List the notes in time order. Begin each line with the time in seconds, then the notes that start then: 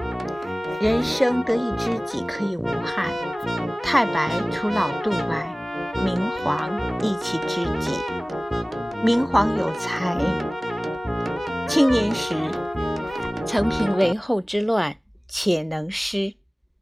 0.00 B1 F#4 A#4, davul low
0.11 D#4 F#4, davul high
0.20 D#3 F#3 F4, davul high
0.25 G#4
0.42 F#2 A#4, davul high
0.48 F#4
0.64 D#3 F#3, davul high
0.84 D#2, davul low
0.89 D#4 G#4
0.97 A#4, davul high
1.01 F#4
1.07 D#3 F#3, davul high
1.12 G#4 B4
1.29 F2 A#4, davul high
1.33 F#4
1.44 D#4 F#4
1.49 D#3 F#3, davul high
1.54 F4 G#4
1.71 A#1, davul low
1.76 F4 G#4
1.81 davul high
1.86 D#4 F#4
1.92 D3 F3, davul high
1.97 F4 G#4
2.05 davul high
2.10 G#4 B4, davul high
2.15 F2 F4 A#4
2.26 davul high
2.35 D3 F3, davul high
2.46 davul high
2.58 A#1
2.64 F4 A#4
2.73 F4 G#4
2.78 D3 F3 A#4
2.85 F#4
3.00 F2 B4
3.05 F4
3.20 D3 F3 A#4
3.25 F#4
3.34 F4 G#4
3.42 A#1 F4
3.46 A#4
3.56 D#4 F#4
3.61 D3 F3
3.67 F4 G#4
3.78 G#4 B4
3.84 F2 F4
3.89 A#4
4.05 D3 F3
4.26 A#1 F4 A#4
4.39 F4 G#4
4.47 D3 F3 F#4 A#4
4.68 F2 F4 B4
4.89 D3 F3 F#4 A#4
5.01 F4 G#4
5.10 A#1 A#4
5.15 F4
5.20 G#4
5.26 F4
5.31 D3 F3
5.40 F#4
5.46 D#4
5.53 A#1 D4 F4
5.74 D3 F3
5.93 B1 F#4 A#4, davul low
6.06 F4 G#4, davul high
6.16 D#3 F#3 F#4 A#4, davul high
6.37 F#2 F#4 B4, davul high
6.58 D#3 F#3 F#4 A#4, davul high
6.67 F4 G#4
6.78 B1 F#4 A#4, davul low
6.90 D#4 F#4, davul high
6.98 D#3 F#3 F4 G#4, davul high
7.21 A#1 F#4 A#4, davul high
7.42 D#3 F#3, davul high
7.64 D#2 D#4 G#4, davul low
7.75 F#4 A#4, davul high
7.85 D#3 F#3 G#4 B4, davul high
8.08 F2 F#4 A#4, davul high
8.20 D#4 F#4
8.29 D#3 F#3 F4 G#4, davul high
8.50 A#1 F4 G#4, davul low
8.62 D#4 F#4, davul high
8.70 A#2 D3 F3 F4 G#4, davul high
8.91 G#2 A#4, davul high
8.96 F4
9.13 F2 D3 F3, davul high
9.24 davul high
9.29 F#4 A#4, davul low
9.36 D#2 D#4 G#4
9.56 D#3 F#3 F#4 A#4
9.66 G#4 B4, davul high
9.75 A#4, davul high
9.79 A#1 F#4
9.89 F#4 A#4
9.96 F#3 G#4, davul high
10.01 D#3 F4
10.08 davul high
10.18 D#2 F#4 A#4, davul low
10.40 D#3 F#3 F4 G#4, davul high
10.50 F#4 A#4, davul high
10.62 A#1 A#4, davul high
10.66 F#4
10.70 F4 G#4
10.76 F#4 A#4
10.84 D#3 F#3, davul high
10.95 davul high
11.05 A#1 F4 G#4, davul low
11.26 D3 F3 F#4 A#4, davul high
11.36 G#4 B4, davul high
11.46 F2 F4 A#4, davul high
11.67 D3 F3 D5, davul high
11.74 A#4
11.79 D#5, davul high
11.84 B4
11.89 A#1 A#4 D5, davul low
12.01 B4, davul high
12.08 G#4 A#4, davul high
12.13 D3 F3 F#4
12.21 davul high
12.31 F2 G#4, davul high
12.37 F4 F#4
12.42 D#4, davul high
12.47 G#4
12.51 D3 F4, davul high
12.55 F3
12.65 davul high
12.75 D#2 G#4, davul low
12.82 D#4
12.96 D#3 F#3 A#4, davul high
13.02 F#4
13.07 B4, davul high
13.12 G#4, davul high
13.18 A#1 F#4 A#4
13.32 F#4 A#4
13.37 D#3 F#3, davul high
13.41 F4 G#4
13.58 D#2, davul low
13.64 F#4 A#4
13.80 D#3 F#3, davul high
13.85 F4 G#4
13.91 F#4, davul high
13.98 A#4, davul high
14.02 B1 F#4
14.07 A#4